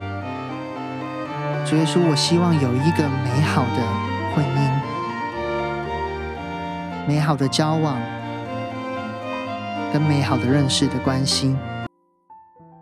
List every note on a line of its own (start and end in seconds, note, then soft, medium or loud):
0.00 0.18 G2 soft
0.00 0.23 D4 soft
0.00 0.23 G4 soft
0.00 0.22 F5 medium
0.23 0.69 C3 soft
0.23 0.51 C4 soft
0.23 0.53 A4 soft
0.23 0.48 D#5 medium
0.49 0.77 D#4 soft
0.49 0.78 C5 soft
0.49 0.57 G5 medium
0.75 1.20 C3 soft
0.75 1.02 C4 soft
0.75 1.02 A4 soft
0.75 1.00 F5 soft
1.00 1.26 D#4 soft
1.00 1.26 C5 soft
1.00 1.27 D#5 soft
1.25 1.72 D3 soft
1.25 1.54 D4 soft
1.25 1.55 A4 soft
1.25 1.53 D5 medium
1.51 1.81 F#4 soft
1.51 1.81 D5 soft
1.51 1.78 F#5 medium
1.77 2.23 D3 soft
1.77 2.06 D4 soft
1.77 2.06 A4 soft
1.77 2.05 A#5 medium
2.04 2.29 F#4 soft
2.04 2.30 D5 soft
2.04 2.28 A5 medium
2.29 2.74 G2 soft
2.29 2.57 A#3 soft
2.29 2.57 A#4 soft
2.29 2.37 G5 medium
2.54 2.83 D4 soft
2.54 2.82 G4 soft
2.54 2.62 A#5 medium
2.79 3.25 G2 soft
2.79 3.08 A#3 soft
2.79 3.08 A#4 soft
2.79 3.05 A5 medium
3.04 3.31 D4 soft
3.04 3.31 G4 soft
3.04 3.29 G5 medium
3.30 3.71 G2 medium
3.30 3.46 D#3 medium
3.30 4.35 A#4 medium
3.30 3.38 D#5 medium
3.44 3.58 G3 soft
3.54 3.71 A#3 medium
3.54 3.83 G5 medium
3.70 3.81 D#4 soft
3.81 4.21 G2 medium
3.81 3.95 G3 medium
3.81 4.07 C6 medium
3.94 4.08 A#3 soft
4.06 4.20 C4 soft
4.06 4.33 A#5 medium
4.19 4.31 E4 soft
4.31 4.72 F2 medium
4.31 4.46 C3 medium
4.31 4.86 A4 soft
4.31 4.58 F5 medium
4.45 4.58 F3 soft
4.56 4.72 A3 soft
4.56 4.82 A5 medium
4.70 4.81 C4 soft
4.82 5.23 A#2 medium
4.82 4.97 D3 soft
4.82 5.34 A#4 soft
4.82 5.11 C6 medium
4.95 5.09 F3 soft
5.07 5.22 A#3 soft
5.07 5.34 A#5 medium
5.21 5.33 D4 soft
5.33 5.86 D2 soft
5.33 5.87 F4 soft
5.33 5.82 A#4 soft
5.33 5.60 D5 medium
5.59 5.84 F5 medium
5.84 6.39 D#2 soft
5.84 6.38 G4 soft
5.84 6.37 A#4 soft
5.84 6.10 A#5 medium
6.10 6.38 G5 soft
6.37 7.24 F2 soft
6.37 6.93 D4 soft
6.37 6.90 A#4 soft
6.37 6.89 F5 soft
6.89 7.24 C4 soft
6.89 6.99 A4 soft
6.89 7.15 F5 soft
7.17 7.25 D#5 soft
7.43 7.90 A#2 soft
7.43 7.96 F5 medium
7.69 8.21 D4 soft
7.69 8.20 A#4 soft
7.95 8.41 A#2 soft
7.95 8.20 G5 medium
8.20 8.47 D4 soft
8.20 8.47 A#4 soft
8.20 8.45 F5 medium
8.45 8.92 A2 soft
8.45 8.72 C4 soft
8.45 8.73 C5 soft
8.45 8.73 F5 medium
8.71 9.22 C4 soft
8.71 9.23 C5 soft
8.71 8.96 G5 medium
8.96 9.43 A2 soft
8.96 9.04 F5 medium
9.22 9.49 C4 soft
9.22 9.49 C5 soft
9.22 9.48 D#5 medium
9.48 9.94 G#2 medium
9.48 9.98 F5 medium
9.74 9.99 D4 soft
9.74 10.01 A#4 soft
9.99 10.46 G2 medium
9.99 10.25 D#4 medium
9.99 10.26 A#4 soft
9.99 10.51 G5 medium
10.25 10.51 D#4 soft
10.25 10.53 A#4 soft
10.51 10.98 F2 medium
10.51 11.03 D5 medium
10.78 11.04 D4 soft
10.78 11.05 A#4 soft
11.05 11.51 F2 soft
11.05 11.30 C4 soft
11.05 11.14 C5 soft
11.31 11.56 C4 soft
11.31 11.39 G4 soft
11.56 11.87 A#2 soft
11.56 11.87 F5 medium
11.83 11.87 D4 soft
11.83 11.87 F4 soft